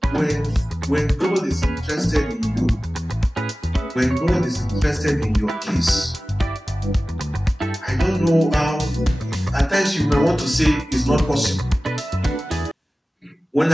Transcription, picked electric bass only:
X:1
M:4/4
L:1/16
Q:"Swing 16ths" 1/4=113
K:A
V:1 name="Picked electric bass" clef=bass
A,,, z A,,,3 E,, E,, A,,, z3 E,,2 E,,, z A,,, | z2 A,,,3 E,, E,, A,,, z A,, z E,, z2 E,, z | =G,,, z G,,,3 E,, D,, G,,, z3 E,,2 E,,, z G,,, | z2 =G,,,3 E,, D,, G,,, z =G,, z G,,,3 z2 |
B,,, z B,,,3 A,, F,, B,,, z3 A,,2 A,,, z B,,, | B,,, z B,,,3 A,, F,, B,,, z B,, z F,, z2 E,, z |]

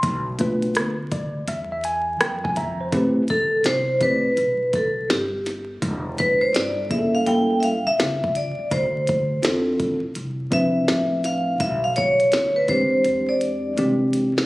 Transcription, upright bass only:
X:1
M:4/4
L:1/16
Q:"Swing 16ths" 1/4=83
K:Am
V:1 name="Upright bass" clef=bass
B,,,4 D,,4 E,,4 F,,4 | A,,,4 C,,3 z B,,,4 G,,,4 | E,,,4 G,,,3 z A,,,3 z ^C,,3 z | D,,4 E,,3 z C,,4 A,,,4 |
B,,,4 D,,3 z E,,4 ^B,,,4 |]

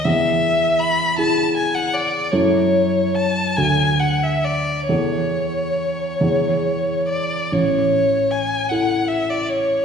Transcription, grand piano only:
X:1
M:6/8
L:1/8
Q:3/8=50
K:A
V:1 name="Grand piano"
E,,3 [EG]3 | [F,,EA]3 [D,,FA]3 | [E,,EA]3 [E,,EG]3 | A,,,3 [EA]3 |]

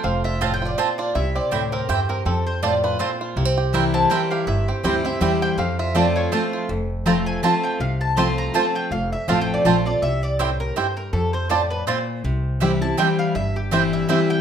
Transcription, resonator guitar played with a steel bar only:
X:1
M:3/4
L:1/16
Q:"Swing" 1/4=162
K:F
V:1 name="Resonator guitar played with a steel bar"
f2 e2 (3f2 g2 d2 c2 d2 | e2 d2 c2 B2 c2 B2 | A2 c2 d2 =B2 c4- | c4 z2 a2 g2 f2 |
e2 G2 c2 e2 e2 g2 | f2 e2 d2 _d2 c3 z | z4 b2 _a2 =a2 g2 | f2 a2 c'2 b2 a2 g2 |
f2 e2 (3f2 g2 d2 c2 d2 | e2 d2 c2 B2 c2 B2 | A2 c2 d2 =B2 c4- | c4 z2 a2 g2 f2 |
e2 G2 c2 e2 e2 g2 |]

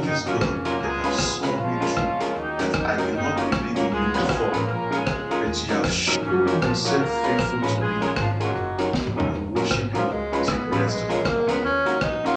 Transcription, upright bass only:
X:1
M:4/4
L:1/8
Q:"Swing" 1/4=155
K:F#
V:1 name="Upright bass" clef=bass
F,,,2 E,,,2 C,,2 B,,,2 | A,,,2 C,,2 D,,2 E,, E,,, | F,,,2 A,,,2 C,,2 B,,, =A,,, | A,,,2 C,,2 D,,2 E,, E,,, |
F,,,2 A,,,2 C,,2 A,,, =A,,, | A,,,2 G,,,2 F,,,2 C,,2 | F,,,2 G,,, A,,, C,,2 B,,, =A,,, | A,,,2 B,,, C,, D,,2 A,,,2 |]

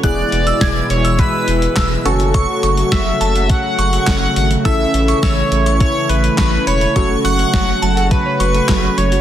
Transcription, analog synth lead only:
X:1
M:4/4
L:1/8
Q:1/4=104
K:F#m
V:1 name="Analog synth lead"
d3 c B3 z | z2 e2 f2 f f | e2 c2 c B B c | c f3 B3 c |]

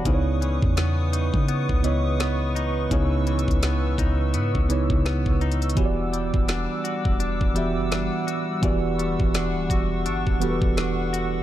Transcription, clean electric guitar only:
X:1
M:4/4
L:1/8
Q:"Swing 16ths" 1/4=84
K:C#dor
V:1 name="Clean electric guitar"
C, E, B, D B, E, B, D | C, E, B, D B, E, B, D | E, =G, =D F D G, D F | E, =G, =D F D G, D F |]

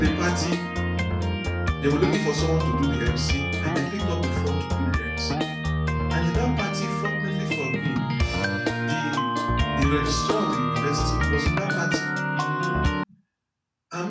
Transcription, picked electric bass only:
X:1
M:7/8
L:1/16
Q:1/4=129
K:Eb
V:1 name="Picked electric bass" clef=bass
F,,3 F,2 z F,,3 F,,2 z F,,2 | E,,3 E,2 z E,,3 E,,2 z E,,2 | F,,3 F,2 z F,,3 F,,2 z F,,2 | z3 E,2 z E,,3 E,,2 z E,,2 |
z12 z2 | B,,, G,,2 z B,,2 z4 z B,,, D,,2 | E,, B,,,2 z E,2 z4 B,,,2 E,, z | D,, C,2 z D,2 z4 z D,, D,2 |]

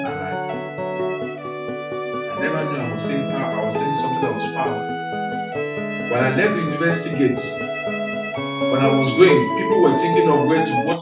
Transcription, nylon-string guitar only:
X:1
M:6/8
L:1/16
Q:3/8=44
K:Emix
V:1 name="Nylon-string guitar"
D, F, B, F, F B, F B, F B, F, B, | E, G, B, G, G B, G B, G B, G, B, | D, G, B, G, G B, G B, G B, G, B, | C, C A, E A E A E A E A, C |]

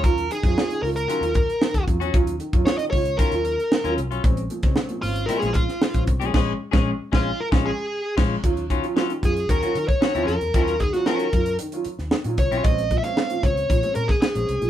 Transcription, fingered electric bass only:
X:1
M:4/4
L:1/16
Q:1/4=114
K:Ebdor
V:1 name="Fingered electric bass" clef=bass
E,,2 z G,, z2 D,,2 z E,,2 z2 E,, F,, _F,, | E,,2 z G,, z2 D,,2 z E,,2 z2 E,, C,, _C,, | B,,,2 z D,, z2 A,,,2 z B,,,2 z2 B,,, C,, _C,, | B,,,2 z B,,,2 z B,,,2 z B,,,2 z3 B,,,2 |
E,,3 z3 G,,2 E,, z E, z2 E,, F,, _F,, | E,,3 z3 G,,2 z3 E,, z B,, C,, _C,, | B,,,3 z3 D,,2 B,,, z B,, z2 B,,, C,, _C,, |]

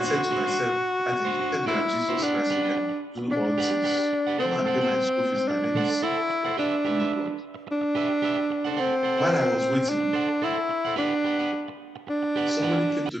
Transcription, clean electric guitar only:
X:1
M:4/4
L:1/16
Q:1/4=110
K:G
V:1 name="Clean electric guitar"
[DFc] z [DFc] [DFc] z4 z [DFc] [DFc] z [DFc] z2 [DFc] | [GBf] z [GBf] [GBf] z6 [GBf] z [GBf] z2 [GBf] | [Acf] z [Acf] [Acf] z6 [Acf] z [Acf] z2 [Acf] | [GBe] z [GBe] [GBe] z6 [GBe] z [GBe] z2 [Acf] |
[Acf] z [Acf] [Acf] z6 [Acf] z [Acf] z2 [Acf] | [GBf] z [GBf] [GBf] z6 [GBf] z [GBf] z2 f |]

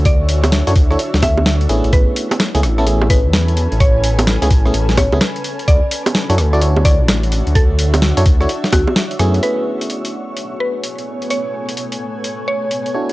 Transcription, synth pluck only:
X:1
M:4/4
L:1/8
Q:"Swing 16ths" 1/4=128
K:A
V:1 name="Synth pluck"
d z4 e z2 | B z4 B z2 | c z4 c z2 | d z4 d z2 |
A z4 F z2 | B z4 B z2 | c z4 c z2 |]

